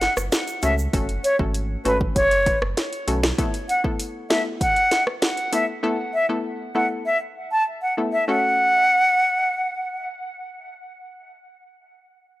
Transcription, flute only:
0.00 0.14 F#5 loud
0.63 0.75 E5 medium
1.24 1.36 C#5 medium
1.85 1.97 B4 medium
2.16 2.59 C#5 loud
3.69 3.81 F#5 medium
4.30 4.42 E5 medium
4.61 5.04 F#5 loud
5.53 5.65 E5 medium
6.14 6.26 E5 medium
6.75 6.87 F#5 medium
7.06 7.18 E5 medium
7.52 7.64 A5 medium
7.82 7.94 F#5 medium
8.13 8.25 E5 medium
8.28 10.08 F#5 loud

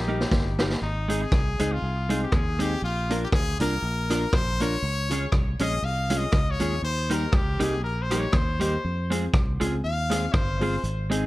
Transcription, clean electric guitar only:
0.08 0.22 G3 medium
0.08 0.22 A#3 medium
0.08 0.23 D#4 medium
0.08 0.23 G4 medium
0.59 0.72 G3 medium
0.59 0.73 A#3 medium
0.59 0.73 D#4 medium
0.59 0.73 G4 medium
1.08 1.22 G#3 medium
1.08 1.23 C4 medium
1.08 1.23 D#4 loud
1.08 1.23 G#4 medium
1.60 1.73 G#3 medium
1.60 1.73 C4 medium
1.60 1.74 D#4 medium
1.60 1.74 G#4 loud
2.09 2.23 G#3 medium
2.09 2.23 C4 medium
2.09 2.23 D#4 medium
2.09 2.23 G#4 medium
2.59 2.73 G#3 medium
2.59 2.73 C4 medium
2.59 2.73 D#4 medium
2.59 2.74 G#4 medium
3.11 3.24 A#3 medium
3.11 3.24 D4 medium
3.11 3.24 F4 medium
3.11 3.24 A#4 medium
3.61 3.74 A#3 medium
3.61 3.74 D4 loud
3.61 3.74 F4 medium
3.61 3.74 A#4 loud
4.10 4.24 A#3 medium
4.10 4.24 D4 medium
4.10 4.24 F4 medium
4.10 4.24 A#4 medium
4.61 4.74 A#3 medium
4.61 4.74 D4 medium
4.61 4.75 F4 medium
4.61 4.75 A#4 medium
5.12 5.24 G#3 medium
5.12 5.25 C#4 medium
5.12 5.25 F4 medium
5.12 5.25 G#4 medium
5.60 5.74 G#3 medium
5.60 5.74 C#4 medium
5.60 5.74 F4 medium
5.60 5.74 G#4 medium
6.10 6.24 G#3 medium
6.10 6.24 C#4 medium
6.10 6.24 F4 medium
6.10 6.24 G#4 medium
6.60 6.74 G#3 medium
6.60 6.74 C#4 medium
6.60 6.74 F4 medium
6.60 6.74 G#4 medium
7.10 7.24 G3 medium
7.10 7.24 A#3 medium
7.10 7.24 D#4 medium
7.10 7.24 G4 medium
7.59 7.74 G3 medium
7.59 7.74 A#3 medium
7.59 7.74 D#4 medium
7.59 7.74 G4 medium
8.11 8.24 G3 medium
8.11 8.24 A#3 loud
8.11 8.25 D#4 medium
8.11 8.25 G4 loud
8.60 8.74 G3 medium
8.60 8.74 A#3 medium
8.60 8.74 D#4 medium
8.60 8.74 G4 medium
9.10 9.24 G#3 medium
9.10 9.25 C4 medium
9.10 9.25 F4 medium
9.10 9.25 G#4 medium
9.60 9.74 G#3 medium
9.60 9.74 C4 medium
9.60 9.75 F4 medium
9.60 9.75 G#4 medium
10.10 10.24 G#3 medium
10.10 10.25 C4 medium
10.10 10.25 F4 medium
10.10 10.25 G#4 medium
10.61 10.75 G#3 medium
10.61 10.75 C4 medium
10.61 10.75 F4 medium
10.61 10.75 G#4 medium
11.10 11.24 G#3 medium
11.10 11.25 C4 medium
11.10 11.25 D#4 medium
11.10 11.25 G#4 loud

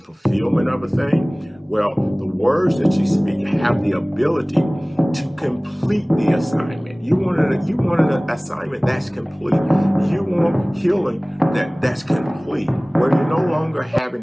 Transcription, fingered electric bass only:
0.26 1.94 G1 medium
1.97 2.80 G1 medium
2.84 3.22 G2 medium
3.27 3.65 G1 medium
3.70 5.37 G1 medium
5.41 6.23 G1 medium
6.26 7.09 A#1 medium
7.12 8.80 G1 medium
8.83 9.65 G1 medium
9.69 10.08 G2 medium
10.12 10.51 G1 medium
10.55 12.23 G1 medium
12.26 13.08 G1 medium
13.12 13.94 A#1 medium

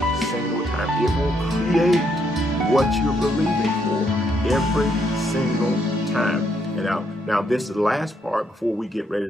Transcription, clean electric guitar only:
0.00 1.08 G3 medium
0.00 0.21 B3 medium
0.00 1.16 D4 medium
0.00 0.63 F#4 medium
0.22 1.16 B3 medium
0.65 1.08 F#4 medium
1.07 2.79 E2 loud
1.07 2.35 E4 medium
1.50 3.64 A3 medium
1.93 2.88 D4 medium
2.36 4.07 E4 medium
2.79 4.46 A2 medium
3.22 4.55 C#4 medium
3.65 4.53 G#3 medium
4.07 4.58 E4 medium
4.47 7.97 A2 medium
4.47 8.01 E3 medium
4.53 8.03 G#3 medium
4.53 8.06 C#4 medium
4.58 8.08 E4 loud

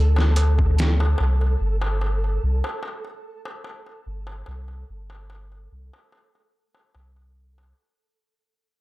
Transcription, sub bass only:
0.00 1.15 D2 medium
1.20 1.56 C2 medium
1.61 2.38 G1 medium
2.43 2.62 C2 medium
4.06 4.43 G1 medium
4.48 4.84 C2 loud
4.90 5.67 G1 medium
5.72 5.90 C2 medium
6.95 7.73 C2 medium

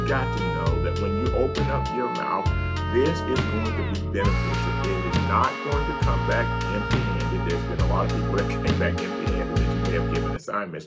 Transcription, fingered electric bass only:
0.00 0.64 A#1 medium
0.67 1.52 F1 medium
1.57 1.84 C2 medium
2.46 3.31 F1 medium
3.36 4.20 F1 medium
4.24 5.09 A#1 medium
5.13 5.40 F2 medium
6.02 6.86 A#1 medium
6.90 7.74 A#1 medium
7.79 8.63 A#1 loud
8.67 8.94 F2 medium
9.56 10.37 A#1 medium

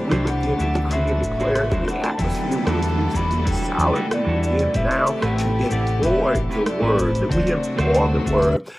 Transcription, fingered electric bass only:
0.12 0.52 C2 medium
0.60 1.24 D2 medium
1.24 1.71 A1 medium
1.71 1.82 D2 medium
2.19 2.30 E2 medium
2.67 3.07 E2 loud
3.15 3.55 E2 medium
3.78 3.90 E2 medium
4.26 4.66 E2 medium
4.75 4.86 A1 medium
5.23 5.62 A1 medium
5.71 6.11 A1 medium
6.35 6.46 A1 medium
6.82 7.22 A1 medium
7.31 7.41 D2 loud
7.79 8.18 D2 medium
8.27 8.57 D2 medium

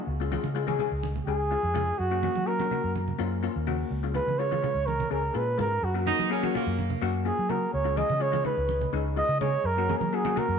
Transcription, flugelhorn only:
1.27 2.00 G#4 medium
1.99 2.49 F#4 medium
2.47 2.95 A#4 medium
4.15 4.40 B4 medium
4.39 4.88 C#5 medium
4.87 5.11 A#4 loud
5.12 5.38 A#4 medium
5.36 5.59 B4 medium
5.60 5.86 A#4 medium
5.84 6.07 F#4 medium
7.26 7.51 G#4 medium
7.50 7.73 A#4 medium
7.73 7.99 C#5 medium
7.98 8.24 D#5 medium
8.22 8.45 C#5 loud
8.46 8.90 B4 medium
9.18 9.40 D#5 loud
9.41 9.67 C#5 loud
9.66 9.97 A#4 loud
9.99 10.16 A#4 medium
10.15 10.40 G#4 medium
10.39 10.58 A#4 medium

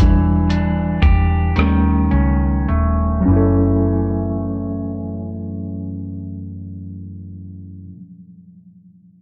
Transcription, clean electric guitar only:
0.00 1.55 E3 medium
0.50 1.67 D4 medium
1.02 1.67 G4 medium
1.56 3.27 D#3 medium
2.11 3.36 C#4 soft
2.68 3.32 A3 soft
3.22 7.90 F#2 medium
3.28 7.96 E3 medium
3.33 8.01 A3 medium
3.33 8.05 C#4 medium

